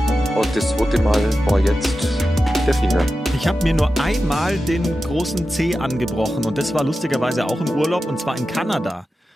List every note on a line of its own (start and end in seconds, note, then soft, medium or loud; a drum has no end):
0.00 0.24 B1 loud
0.00 4.28 D3 medium
0.00 0.06 A3 medium
0.00 2.02 B3 medium
0.00 0.08 C#4 medium
0.00 0.08 D4 medium
0.00 1.29 A4 medium
0.00 0.10 B4 loud
0.00 4.28 C#6 medium
0.06 0.58 A3 medium
0.06 0.59 C#4 medium
0.06 0.59 D4 medium
0.06 0.60 B4 loud
0.06 0.45 F#5 loud
0.06 closed hi-hat medium
0.26 closed hi-hat medium
0.43 0.51 B1 loud
0.43 0.52 C#5 medium
0.43 snare loud
0.43 closed hi-hat medium
0.60 0.93 A3 medium
0.60 0.94 C#4 medium
0.60 0.94 D4 medium
0.60 1.28 C#5 medium
0.60 0.94 C#5 medium
0.60 kick medium
0.60 open hi-hat medium
0.79 1.04 F#1 loud
0.79 closed hi-hat medium
0.95 1.46 A3 medium
0.95 1.47 C#4 medium
0.95 1.47 D4 medium
0.95 1.48 B4 medium
0.95 kick loud
0.95 closed hi-hat medium
1.05 1.74 B1 loud
1.14 snare loud
1.14 closed hi-hat medium
1.32 4.29 B4 medium
1.32 open hi-hat medium
1.48 1.99 A3 medium
1.48 2.00 C#4 medium
1.48 2.00 D4 medium
1.48 2.01 B4 medium
1.48 kick loud
1.48 closed hi-hat loud
1.67 2.00 B4 medium
1.67 closed hi-hat medium
1.84 1.92 B1 loud
1.84 snare loud
1.84 closed hi-hat loud
2.00 2.87 A3 medium
2.00 2.88 B3 medium
2.00 2.88 D4 medium
2.00 2.89 B4 loud
2.00 2.39 D5 loud
2.00 kick medium
2.00 open hi-hat medium
2.20 2.36 E2 loud
2.20 snare soft
2.20 closed hi-hat loud
2.37 3.07 B1 loud
2.37 2.45 F#5 loud
2.37 kick loud
2.37 closed hi-hat medium
2.45 2.52 G#5 medium
2.45 snare soft
2.52 2.92 F#5 loud
2.52 snare loud
2.52 closed hi-hat loud
2.73 open hi-hat medium
2.89 3.40 A3 medium
2.89 3.41 B3 medium
2.89 3.41 D4 medium
2.89 3.42 B4 loud
2.89 3.92 D5 medium
2.89 closed hi-hat loud
2.99 snare soft
3.08 closed hi-hat medium
3.26 3.34 B1 loud
3.26 snare loud
3.26 closed hi-hat loud
3.35 snare soft
3.43 3.76 A3 medium
3.43 3.77 B3 medium
3.43 3.77 D4 medium
3.43 3.77 D5 medium
3.43 kick medium
3.43 open hi-hat medium
3.61 3.86 F#1 loud
3.61 closed hi-hat loud
3.79 kick loud
3.79 closed hi-hat medium
3.95 4.29 A3 medium
3.95 4.29 C#4 medium
3.95 4.30 D4 medium
3.95 4.30 B4 loud
3.95 snare loud
3.95 closed hi-hat loud
4.05 4.30 F#1 loud
4.14 open hi-hat medium
4.30 8.92 E3 medium
4.30 4.81 A3 medium
4.30 4.82 D4 medium
4.30 7.11 D4 medium
4.30 4.83 E4 medium
4.30 8.92 A4 medium
4.30 4.83 B4 medium
4.30 closed hi-hat medium
4.30 crash medium
4.30 impact medium
4.49 closed hi-hat medium
4.67 closed hi-hat loud
4.83 5.70 A3 medium
4.83 5.70 D4 medium
4.83 5.71 E4 medium
4.83 5.71 B4 loud
4.83 open hi-hat medium
5.02 closed hi-hat medium
5.20 closed hi-hat medium
5.37 closed hi-hat medium
5.55 open hi-hat medium
5.71 6.23 A3 medium
5.71 6.23 D4 medium
5.71 6.24 E4 medium
5.71 6.25 B4 medium
5.71 closed hi-hat medium
5.90 closed hi-hat medium
6.08 closed hi-hat medium
6.25 6.58 A3 medium
6.25 6.59 D4 medium
6.25 6.59 E4 medium
6.25 6.59 C#5 medium
6.25 open hi-hat medium
6.43 closed hi-hat medium
6.59 7.11 A3 medium
6.59 7.12 D4 medium
6.59 7.12 E4 medium
6.59 7.13 B4 medium
6.59 closed hi-hat medium
6.79 closed hi-hat medium
6.96 open hi-hat medium
7.12 7.64 A3 medium
7.12 7.64 D4 medium
7.12 7.65 E4 medium
7.12 7.66 B4 medium
7.12 8.92 C#5 medium
7.12 closed hi-hat medium
7.31 closed hi-hat medium
7.49 closed hi-hat medium
7.65 8.52 A3 medium
7.65 8.53 D4 medium
7.65 8.53 E4 medium
7.65 8.54 B4 loud
7.65 open hi-hat medium
7.84 closed hi-hat medium
8.02 closed hi-hat medium
8.20 closed hi-hat medium
8.37 open hi-hat medium
8.54 8.92 A3 medium
8.54 8.92 D4 medium
8.54 8.92 E4 medium
8.54 8.92 B4 medium
8.54 closed hi-hat medium
8.73 closed hi-hat medium